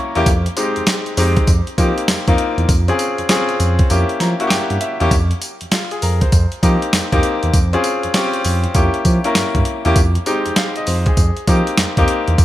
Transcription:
Already playing: A#3 C#4 E4 G4 A#4 E5 G5 A#5 C#6
0.15 E2 A#3 C#4 E4 G4, closed hi-hat
0.26 F2, kick, closed hi-hat, tambourine
0.46 closed hi-hat
0.57 G#3 C4 D#4 G4, closed hi-hat, tambourine
0.76 F2, closed hi-hat
0.87 snare, closed hi-hat, tambourine
1.06 closed hi-hat
1.17 F2 G#3 C4 D#4 G4, open hi-hat, tambourine
1.36 kick, closed hi-hat
1.47 F2, kick, closed hi-hat, tambourine
1.67 closed hi-hat
1.78 F3 A#3 C4 D#4 G4, kick, closed hi-hat, tambourine
1.98 closed hi-hat
2.08 F2, snare, closed hi-hat, tambourine
2.28 F2 A#3 C4 D#4 F4, kick, closed hi-hat
2.38 closed hi-hat
2.58 E2, closed hi-hat
2.69 F2, kick, closed hi-hat, tambourine
2.88 C4 C#4 F4 G#4, closed hi-hat
2.99 closed hi-hat, tambourine
3.18 F2, closed hi-hat
3.29 C4 C#4 F4 G#4, snare, closed hi-hat, tambourine
3.49 closed hi-hat
3.60 F2, closed hi-hat, tambourine
3.79 kick, closed hi-hat
3.90 F2 A#3 C#4 E4 G4, closed hi-hat, tambourine
4.09 closed hi-hat
4.20 F3 A#5, snare, closed hi-hat, tambourine
4.40 A#3 C#4 E4 F#4, closed hi-hat
4.47 G2 G4 G5, snare, closed hi-hat, tambourine
4.70 G2, closed hi-hat
4.81 E5, closed hi-hat
5.00 E2 A#3 C#4 E4 G4, closed hi-hat
5.11 F2, kick, closed hi-hat, tambourine
5.31 closed hi-hat
5.42 closed hi-hat, tambourine
5.61 F2, closed hi-hat
5.71 F4, snare, closed hi-hat, tambourine
5.91 G#4, closed hi-hat
6.02 F2 A#4, open hi-hat, tambourine
6.21 C5, kick, closed hi-hat
6.32 F2, kick, closed hi-hat, tambourine
6.52 closed hi-hat
6.63 F3 A#3 C4 D#4 G4, kick, closed hi-hat, tambourine
6.82 closed hi-hat
6.93 F2, snare, closed hi-hat, tambourine
7.12 F2 A#3 C4 D#4 G4, kick, closed hi-hat
7.23 closed hi-hat
7.43 E2, closed hi-hat
7.54 F2, kick, closed hi-hat, tambourine
7.73 C4 C#4 F4 G#4, closed hi-hat
7.84 closed hi-hat, tambourine
8.03 F2, closed hi-hat
8.14 C4 C#4 F4 G4, snare, closed hi-hat, tambourine
8.33 closed hi-hat
8.44 F2, open hi-hat, tambourine
8.64 closed hi-hat
8.74 F2 A#3 C#4 E4 G4, kick, closed hi-hat, tambourine
8.94 closed hi-hat
9.05 F3, kick, closed hi-hat, tambourine
9.24 A#3 C#4 E4 A#4, closed hi-hat
9.35 G2, snare, closed hi-hat, tambourine
9.55 G2, kick, closed hi-hat
9.65 closed hi-hat
9.85 E2 A#3 C#4 E4 G4, closed hi-hat
9.96 F2, kick, closed hi-hat, tambourine
10.15 closed hi-hat
10.26 G#3 C4 D#4 G4, closed hi-hat, tambourine
10.46 F2, closed hi-hat
10.56 F5, snare, closed hi-hat, tambourine
10.76 D#5, closed hi-hat
10.87 F2 C5, open hi-hat, tambourine
11.06 G#4, kick, closed hi-hat
11.17 F2, kick, closed hi-hat, tambourine
11.37 closed hi-hat
11.47 F3 A#3 C4 D#4 G4, kick, closed hi-hat, tambourine
11.67 closed hi-hat
11.77 F2, snare, closed hi-hat, tambourine
11.97 F2 A#3 C4 D#4 G4, kick, closed hi-hat
12.08 closed hi-hat
12.28 E2, closed hi-hat
12.38 F2, kick, closed hi-hat, tambourine

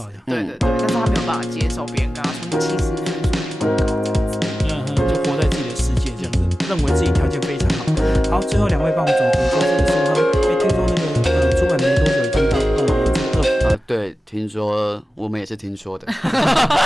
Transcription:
0.61 A#2 C#4 F4 G#4 C5, kick, closed hi-hat
0.79 closed hi-hat
0.89 snare, closed hi-hat
1.06 kick, closed hi-hat
1.16 snare, closed hi-hat
1.34 closed hi-hat
1.43 closed hi-hat
1.61 kick, closed hi-hat
1.70 closed hi-hat
1.88 closed hi-hat
1.97 kick, closed hi-hat
2.15 closed hi-hat
2.24 snare, closed hi-hat
2.43 closed hi-hat
2.51 D#3 C#4 F4 F#4 A#4, closed hi-hat
2.69 closed hi-hat
2.79 kick, closed hi-hat
2.97 closed hi-hat
3.06 snare, closed hi-hat
3.24 kick, closed hi-hat
3.33 snare, closed hi-hat
3.51 closed hi-hat
3.60 G#2 C4 D#4 F#4 A#4, closed hi-hat
3.78 kick, closed hi-hat
3.88 closed hi-hat
4.06 closed hi-hat
4.15 kick, closed hi-hat
4.33 closed hi-hat
4.42 snare, closed hi-hat
4.60 kick, closed hi-hat
4.69 closed hi-hat
4.87 closed hi-hat
4.96 A#1 C#4 F4 G#4 C5, kick, closed hi-hat
5.15 closed hi-hat
5.25 snare, closed hi-hat
5.42 G#1, kick, closed hi-hat
5.52 snare, closed hi-hat
5.70 closed hi-hat
5.78 A#1, closed hi-hat
5.97 kick, closed hi-hat
6.06 closed hi-hat
6.23 F2, closed hi-hat
6.33 F2, kick, closed hi-hat
6.51 closed hi-hat
6.60 snare, closed hi-hat
6.78 A#1, closed hi-hat
6.87 D#2 C#4 F4 F#4 A#4, closed hi-hat
7.06 E2, closed hi-hat
7.15 D#2, kick, closed hi-hat
7.33 closed hi-hat
7.42 snare, closed hi-hat
7.60 F#2, kick, closed hi-hat
7.69 D#3, snare, closed hi-hat
7.87 D#3, closed hi-hat
7.97 G#1 C4 D#4 F#4 A#4, closed hi-hat
8.15 kick, closed hi-hat
8.24 closed hi-hat
8.42 closed hi-hat
8.51 G#2, kick, closed hi-hat
8.69 kick, closed hi-hat
8.80 C5 D#5
8.98 F5
9.07 C5 D#5 F#5
9.25 F5 G#5
9.33 A#1, kick, closed hi-hat, crash
9.51 C#4 F4 G#4 C5, closed hi-hat
9.61 C#4 F4 G#4 C5 C#5, snare, closed hi-hat
9.79 C#2, kick, closed hi-hat
9.88 C#4 F4 G#4 C5, snare, closed hi-hat
10.06 closed hi-hat
10.15 C#4 F4 G#4 A#4 C5, closed hi-hat
10.33 G#4, kick, closed hi-hat
10.43 C#4 F4 G#4 C5, closed hi-hat
10.60 C#4 F4 G#4 D#5, closed hi-hat
10.69 A#1, kick, closed hi-hat
10.88 closed hi-hat
10.97 snare, closed hi-hat
11.15 A#2, closed hi-hat
11.24 D#2 C#4 F4 F#4 A#4 C5, closed hi-hat
11.42 closed hi-hat
11.52 kick, closed hi-hat
11.70 closed hi-hat
11.79 C#5, snare, closed hi-hat
11.96 C#2, kick, closed hi-hat
12.06 snare, closed hi-hat
12.24 closed hi-hat
12.33 G#1 C4 D#4 F#4 A#4, closed hi-hat
12.51 G#4, kick, closed hi-hat
12.60 closed hi-hat
12.78 closed hi-hat
12.88 A#1 C4 D#4 F#4 C5, kick, closed hi-hat
13.05 A#1, closed hi-hat
13.15 G#1, snare, closed hi-hat
13.33 G#1, kick, closed hi-hat
13.43 C5, closed hi-hat
13.60 B1, closed hi-hat
13.70 A#1, kick, closed hi-hat

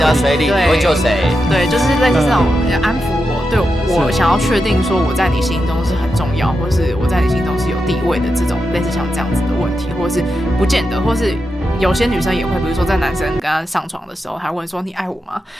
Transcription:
Already playing: B1 F#3 B3 D4 B4 D5 G5
0.07 B1 B2 B3 B5, taiko
0.37 B1 B2 F#3 D4
0.65 B1 B2 D3 D4 B4 D6, taiko low
0.94 B1 B2 F#3 E4 B4 E6
1.09 F#4 F#6
1.23 B1 B2 B3 D4 A5 D6, taiko
1.80 B1 B2 D3 F#4, taiko low
2.09 B1 B2 F#3 B4
2.38 E1 E2 E3 G#3 B3 E4 B4 E5, taiko
2.67 E1 E2 G#3
2.96 E1 E2 E3 G#3 E4 G#5, taiko low
3.25 E1 E2 G#3 A3 E4 A5
3.41 B3 B5
3.54 E1 E2 E3 G#3 B3 G#5, taiko
4.12 E1 E2 E3 B3 C#4 C#6, taiko low
4.40 E1 E2 G#3 E4
4.69 B1 B2 D3 F#3 B3 C#4 F#4 C#6, taiko
4.98 B1 B2 F#3 C#4 D4 C#6
5.25 B1 B2 D3 B3 B4 B5, taiko low
5.56 B1 B2 B4
5.84 B1 B2 E3 B3 D5, taiko
6.14 F#3, taiko low-mid
6.29 G3
6.42 B1 B2 F#3 F#4, taiko mid
6.72 B1 B2 B4, taiko low
6.99 B1 F#3 B3 D4 F#4 B4 D5 F#5, taiko
7.29 B1 F#3 F#4 E5, taiko mid
7.58 B1 D3 F#4, taiko mid
7.87 B1 F#3 B4, taiko mid
8.16 B1 B3 E4 E5, taiko
8.45 B1 F#3 D4
8.74 B1 D3 D4, taiko mid
9.31 B1 B3 D4 D5, taiko
9.60 B1 F#3 F#4, taiko mid
9.89 B1 D3 D4 F#4 D5, taiko mid
10.17 B1 F#3 B4, taiko mid
10.33 E4 E5
10.46 B1 B3 F#4 F#5, taiko
10.75 B1 F#3 D4
11.04 B1 D3 D4 E4 E5, taiko mid
11.47 D4 D5
11.61 E1 E2 E3 B3 E4 G4 B4 E5 G5, taiko
11.90 E2 G3 B3 F#6, taiko mid
12.20 E2 E3 B3, taiko mid
12.48 E2 G3 E4, taiko mid
12.77 E2 E3 B3 F#4 F#5, taiko
13.06 E2 G3
13.35 E2 E3 G3, taiko mid

